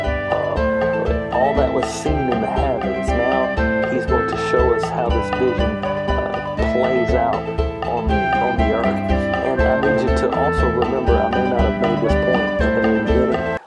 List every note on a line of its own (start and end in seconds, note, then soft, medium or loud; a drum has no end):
0.00 0.53 G2 medium
0.00 0.30 G4 medium
0.00 0.29 B4 medium
0.00 0.29 G5 medium
0.04 0.31 B3 soft
0.04 0.30 D5 medium
0.04 0.52 D5 medium
0.04 0.30 B5 medium
0.04 bombo low medium
0.30 0.55 D3 soft
0.30 0.43 B4 soft
0.30 0.43 D5 medium
0.30 0.43 G5 medium
0.30 0.43 B5 medium
0.30 bombo rim medium
0.44 0.56 B4 soft
0.44 0.56 D5 soft
0.44 0.56 B5 soft
0.56 2.03 A2 medium
0.56 0.80 E4 medium
0.56 0.81 A4 medium
0.56 0.81 C5 medium
0.56 1.03 C5 medium
0.56 0.79 E5 medium
0.56 0.81 A5 medium
0.56 bombo low medium
0.80 1.06 E3 soft
0.80 0.94 E4 medium
0.80 0.93 A4 medium
0.80 0.93 E5 soft
0.80 0.92 A5 medium
0.80 bombo rim medium
0.93 1.05 E4 soft
0.93 1.05 A4 soft
0.93 1.05 A5 soft
1.05 1.30 A3 soft
1.05 1.31 E4 medium
1.05 1.31 A4 medium
1.05 1.31 C5 medium
1.05 1.35 D5 medium
1.05 1.31 E5 medium
1.05 1.31 A5 medium
1.05 bombo rim soft
1.05 bombo low medium
1.31 1.55 E3 soft
1.31 1.45 E4 medium
1.31 1.44 A4 medium
1.31 1.44 E5 medium
1.31 1.89 E5 medium
1.31 1.43 A5 medium
1.31 bombo rim medium
1.44 1.56 E4 soft
1.44 1.56 A4 soft
1.44 1.56 A5 soft
1.44 bombo rim soft
1.55 1.80 C4 soft
1.55 1.81 E4 medium
1.55 1.80 A4 medium
1.55 1.81 C5 medium
1.55 1.80 E5 medium
1.55 1.82 A5 medium
1.55 bombo low medium
1.71 bombo rim soft
1.80 2.05 E3 soft
1.80 1.93 E4 soft
1.80 1.92 A4 medium
1.80 1.94 E5 medium
1.80 1.91 A5 medium
1.80 bombo rim medium
1.92 2.04 E4 soft
1.92 2.05 A4 soft
1.92 2.06 A5 soft
1.92 bombo rim soft
2.05 3.53 C3 medium
2.05 2.29 E4 medium
2.05 2.31 G4 medium
2.05 2.30 C5 medium
2.05 2.30 E5 medium
2.05 2.31 G5 medium
2.05 bombo low medium
2.11 2.55 G5 medium
2.31 2.56 G3 soft
2.31 2.44 E4 soft
2.31 2.43 C5 medium
2.31 2.44 E5 medium
2.31 2.43 G5 medium
2.31 bombo rim medium
2.44 2.55 E4 soft
2.44 2.56 C5 soft
2.44 2.56 G5 soft
2.56 2.81 C4 soft
2.56 2.81 E4 medium
2.56 2.81 G4 medium
2.56 2.82 C5 medium
2.56 2.81 E5 medium
2.56 2.82 G5 medium
2.56 bombo low medium
2.75 2.85 G5 medium
2.81 3.06 G3 soft
2.81 2.95 E4 medium
2.81 2.94 C5 medium
2.81 2.94 E5 soft
2.81 3.08 E5 medium
2.81 2.93 G5 medium
2.81 bombo rim medium
2.94 3.06 E4 soft
2.94 3.07 C5 soft
2.94 3.07 G5 soft
3.07 3.31 E4 soft
3.07 3.31 E4 medium
3.07 3.32 G4 medium
3.07 3.31 C5 medium
3.07 3.54 D5 medium
3.07 3.30 E5 medium
3.07 3.31 G5 medium
3.07 bombo low medium
3.31 3.56 G3 soft
3.31 3.43 E4 medium
3.31 3.43 C5 soft
3.31 3.44 E5 soft
3.31 3.42 G5 medium
3.31 bombo rim medium
3.43 3.56 E4 soft
3.43 3.55 C5 soft
3.43 3.56 G5 soft
3.57 5.03 A2 medium
3.57 3.81 E4 medium
3.57 3.81 A4 medium
3.57 3.82 C5 medium
3.57 4.04 C5 medium
3.57 3.81 E5 medium
3.57 3.81 A5 medium
3.57 bombo low medium
3.82 4.07 E3 soft
3.82 3.94 E4 medium
3.82 3.93 A4 medium
3.82 3.95 E5 medium
3.82 3.93 A5 medium
3.82 bombo rim medium
3.94 4.07 E4 soft
3.94 4.07 A4 soft
3.94 4.07 A5 soft
4.07 4.32 C4 soft
4.07 4.33 E4 medium
4.07 4.33 A4 medium
4.07 4.31 A4 medium
4.07 4.32 C5 medium
4.07 4.31 E5 medium
4.07 4.33 A5 medium
4.07 bombo low medium
4.33 4.57 E3 soft
4.33 4.46 E4 soft
4.33 4.45 A4 medium
4.33 4.86 A4 medium
4.33 4.45 E5 soft
4.33 4.44 A5 medium
4.33 bombo rim medium
4.46 4.57 E4 soft
4.46 4.58 A4 soft
4.46 4.58 A5 soft
4.56 4.81 E4 soft
4.56 4.81 E4 medium
4.56 4.82 A4 medium
4.56 4.83 C5 medium
4.56 4.81 E5 medium
4.56 4.82 A5 medium
4.56 bombo low medium
4.82 5.06 E3 soft
4.82 4.95 E4 soft
4.82 4.95 A4 medium
4.82 4.95 E5 medium
4.82 4.95 A5 medium
4.82 bombo rim medium
4.97 5.09 E4 soft
4.97 5.09 A4 soft
4.97 5.08 A5 soft
5.06 6.53 G2 medium
5.06 5.60 B4 medium
5.06 bombo low medium
5.10 5.34 G4 medium
5.10 5.33 B4 medium
5.10 5.34 D5 medium
5.10 5.33 G5 medium
5.10 5.34 B5 medium
5.32 5.56 D3 soft
5.32 5.46 B4 soft
5.32 5.47 D5 medium
5.32 5.46 G5 medium
5.32 5.46 B5 medium
5.32 bombo rim medium
5.47 5.58 B4 soft
5.47 5.59 D5 soft
5.47 5.59 B5 soft
5.57 5.82 G3 medium
5.57 5.83 G4 medium
5.57 5.83 B4 medium
5.57 5.81 D5 medium
5.57 5.84 D5 medium
5.57 5.82 G5 medium
5.57 5.84 B5 medium
5.57 bombo low medium
5.82 6.07 D3 medium
5.82 5.96 B4 soft
5.82 6.54 D5 medium
5.82 5.96 D5 medium
5.82 5.95 G5 medium
5.82 5.95 B5 medium
5.82 bombo rim medium
5.97 6.07 B4 soft
5.97 6.07 D5 soft
5.97 6.07 B5 soft
6.08 6.32 B3 soft
6.08 6.33 G4 medium
6.08 6.33 B4 medium
6.08 6.33 D5 medium
6.08 6.33 G5 medium
6.08 6.33 B5 medium
6.08 bombo low medium
6.32 6.57 D3 soft
6.32 6.46 B4 medium
6.32 6.46 D5 soft
6.32 6.46 G5 soft
6.32 6.44 B5 medium
6.32 bombo rim medium
6.45 6.59 B4 soft
6.45 6.58 D5 soft
6.45 6.58 B5 soft
6.56 8.04 A2 medium
6.56 6.83 E4 medium
6.56 6.83 A4 medium
6.56 6.83 C5 medium
6.56 7.28 E5 medium
6.56 6.82 E5 medium
6.56 6.83 A5 medium
6.56 bombo low medium
6.83 7.08 E3 soft
6.83 6.96 E4 soft
6.83 6.95 A4 medium
6.83 6.95 E5 medium
6.83 6.94 A5 medium
6.83 bombo rim medium
6.96 7.08 E4 soft
6.96 7.07 A4 soft
6.96 7.07 A5 soft
6.96 bombo rim soft
7.08 7.33 C4 soft
7.08 7.32 E4 medium
7.08 7.32 A4 medium
7.08 7.33 C5 medium
7.08 7.32 E5 medium
7.08 7.33 A5 medium
7.08 bombo rim soft
7.08 bombo low medium
7.33 7.58 E3 soft
7.33 7.46 E4 medium
7.33 7.46 A4 medium
7.33 7.46 E5 medium
7.33 7.44 A5 medium
7.33 bombo rim medium
7.45 7.57 E4 soft
7.45 7.57 A4 soft
7.45 7.57 A5 soft
7.58 7.83 E4 medium
7.58 7.83 E4 soft
7.58 7.83 A4 medium
7.58 7.83 C5 medium
7.58 7.83 E5 medium
7.58 7.83 A5 medium
7.58 bombo rim soft
7.58 bombo low medium
7.82 8.08 E3 soft
7.82 7.96 E4 medium
7.82 7.96 A4 medium
7.82 7.96 E5 medium
7.82 7.96 A5 medium
7.82 bombo rim medium
7.94 8.09 E4 soft
7.94 8.09 A4 soft
7.94 8.09 A5 soft
7.94 bombo rim soft
8.07 8.57 C3 medium
8.07 8.33 E4 medium
8.07 8.34 G4 medium
8.07 8.33 C5 medium
8.07 8.32 E5 medium
8.07 8.55 G5 medium
8.07 8.34 G5 medium
8.07 bombo low medium
8.33 8.57 G3 soft
8.33 8.57 C4 soft
8.33 8.46 E4 medium
8.33 8.57 E4 medium
8.33 8.46 C5 medium
8.33 8.46 E5 soft
8.33 8.46 G5 medium
8.33 bombo rim medium
8.47 8.58 E4 soft
8.47 8.58 C5 soft
8.47 8.58 G5 soft
8.58 8.98 G3 soft
8.58 8.98 C4 soft
8.58 8.98 E4 medium
8.58 8.84 E4 medium
8.58 8.84 G4 medium
8.58 8.84 C5 medium
8.58 8.81 E5 medium
8.58 8.83 E5 medium
8.58 8.84 G5 medium
8.58 bombo low medium
8.83 9.32 G2 medium
8.83 8.97 E4 medium
8.83 8.96 C5 medium
8.83 8.89 E5 medium
8.83 8.96 E5 medium
8.83 8.95 G5 medium
8.83 bombo rim medium
8.97 9.08 E4 soft
8.97 9.08 C5 soft
8.97 9.08 G5 soft
9.02 9.08 E5 medium
9.08 9.33 G3 soft
9.08 9.34 C4 soft
9.08 9.33 E4 medium
9.08 9.35 E4 soft
9.08 9.33 G4 medium
9.08 9.33 C5 medium
9.08 9.55 D5 medium
9.08 9.13 E5 medium
9.08 9.32 E5 medium
9.08 9.33 G5 medium
9.08 bombo low medium
9.33 9.54 G3 soft
9.33 9.54 C4 soft
9.33 9.45 E4 medium
9.33 9.55 E4 medium
9.33 9.44 C5 medium
9.33 9.46 E5 medium
9.33 9.44 G5 medium
9.33 bombo rim medium
9.45 9.58 E4 soft
9.45 9.57 C5 soft
9.45 9.58 G5 soft
9.56 10.07 A2 medium
9.56 9.82 E4 medium
9.56 9.80 C5 medium
9.56 9.84 C5 medium
9.56 9.82 E5 medium
9.56 bombo low medium
9.60 9.83 A4 medium
9.60 9.83 A5 medium
9.83 10.08 A3 soft
9.83 10.08 C4 soft
9.83 9.95 E4 medium
9.83 10.08 E4 medium
9.83 9.94 A4 medium
9.83 10.05 C5 medium
9.83 9.96 E5 medium
9.83 9.93 A5 medium
9.83 bombo rim medium
9.94 10.06 E4 soft
9.94 10.06 A4 soft
9.94 10.07 A5 soft
10.05 10.49 A3 soft
10.05 10.49 C4 soft
10.05 10.31 E4 medium
10.05 10.49 E4 soft
10.05 10.29 A4 medium
10.05 10.31 A4 medium
10.05 10.33 C5 medium
10.05 10.30 E5 medium
10.05 10.32 A5 medium
10.05 bombo low medium
10.29 10.45 E4 medium
10.29 10.84 A4 medium
10.29 10.44 A4 medium
10.29 10.45 E5 medium
10.29 10.43 A5 medium
10.29 bombo rim medium
10.34 10.82 E2 medium
10.44 10.57 E4 soft
10.44 10.58 A4 soft
10.44 10.58 A5 soft
10.57 10.83 A3 soft
10.57 10.83 C4 soft
10.57 10.82 E4 medium
10.57 10.84 E4 soft
10.57 10.83 A4 medium
10.57 10.83 C5 medium
10.57 10.82 E5 medium
10.57 10.83 A5 medium
10.57 bombo low medium
10.82 11.04 A3 soft
10.82 11.04 C4 soft
10.82 10.96 E4 soft
10.82 11.05 E4 medium
10.82 10.95 A4 medium
10.82 10.96 E5 medium
10.82 10.95 A5 medium
10.82 bombo rim medium
10.96 11.06 E4 soft
10.96 11.07 A4 soft
10.96 11.07 A5 soft
11.04 11.32 G4 medium
11.04 11.31 B4 medium
11.04 11.31 D5 medium
11.04 11.29 G5 medium
11.04 11.30 G5 medium
11.04 11.32 B5 medium
11.04 bombo low medium
11.11 11.58 G2 medium
11.31 11.45 B4 medium
11.31 11.45 D5 medium
11.31 11.45 G5 medium
11.31 11.54 G5 medium
11.31 11.44 B5 medium
11.31 bombo rim medium
11.35 11.58 G3 soft
11.35 11.58 B3 soft
11.35 11.58 D4 soft
11.45 11.58 B4 soft
11.45 11.58 D5 soft
11.45 11.57 B5 soft
11.55 11.99 G3 soft
11.55 11.99 B3 soft
11.55 11.84 G4 medium
11.55 11.83 B4 medium
11.55 11.83 D5 medium
11.55 11.79 E5 medium
11.55 11.82 G5 medium
11.55 11.83 B5 medium
11.55 bombo low medium
11.60 11.99 D4 soft
11.79 12.02 E5 medium
11.79 11.96 G5 medium
11.84 12.32 D3 medium
11.84 11.96 B4 medium
11.84 11.96 D5 medium
11.84 11.95 B5 medium
11.84 bombo rim medium
11.97 12.08 B4 soft
11.97 12.08 D5 soft
11.97 12.08 B5 soft
12.02 12.55 D5 medium
12.09 12.32 G3 soft
12.09 12.32 B3 soft
12.09 12.33 D4 soft
12.09 12.34 G4 medium
12.09 12.34 B4 medium
12.09 12.34 D5 medium
12.09 12.34 G5 medium
12.09 12.34 B5 medium
12.09 bombo low medium
12.33 12.53 G3 soft
12.33 12.53 B3 soft
12.33 12.54 D4 medium
12.33 12.47 B4 medium
12.33 12.47 D5 medium
12.33 12.47 G5 soft
12.33 bombo rim medium
12.37 12.46 B5 medium
12.47 12.60 B4 soft
12.47 12.60 D5 soft
12.47 12.59 B5 soft
12.55 13.07 A2 medium
12.55 12.61 D5 medium
12.55 bombo low medium
12.60 12.83 E4 medium
12.60 12.84 A4 medium
12.60 13.03 C5 medium
12.60 12.84 C5 medium
12.60 12.83 E5 medium
12.60 12.84 A5 medium
12.82 13.05 A3 soft
12.82 13.05 C4 soft
12.82 13.06 E4 soft
12.82 12.95 E4 medium
12.82 12.94 A4 medium
12.82 12.96 E5 medium
12.82 12.94 A5 medium
12.82 bombo rim medium
12.95 13.06 E4 soft
12.95 13.07 A4 soft
12.95 13.07 A5 soft
12.95 bombo rim soft
13.03 13.47 A3 soft
13.03 13.47 C4 soft
13.03 13.48 E4 soft
13.03 13.33 C5 medium
13.03 13.31 D5 medium
13.08 13.31 E4 medium
13.08 13.34 A4 medium
13.08 13.32 A4 medium
13.08 13.31 E5 medium
13.08 13.31 A5 medium
13.08 bombo rim soft
13.08 bombo low medium
13.30 13.57 E2 medium
13.30 13.45 E4 medium
13.30 13.45 A4 medium
13.30 13.57 C5 medium
13.30 13.57 E5 medium
13.30 13.45 E5 medium
13.30 13.44 A5 medium
13.34 bombo rim medium
13.46 13.57 E4 soft
13.46 13.57 A4 soft
13.46 13.57 A5 soft
13.46 bombo rim soft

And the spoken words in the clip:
uh, all that was seen in the heavens. Now he's going to show us how this vision uh, plays out on on the earth. And I need you to also remember. I may not have made this point at the very beginning,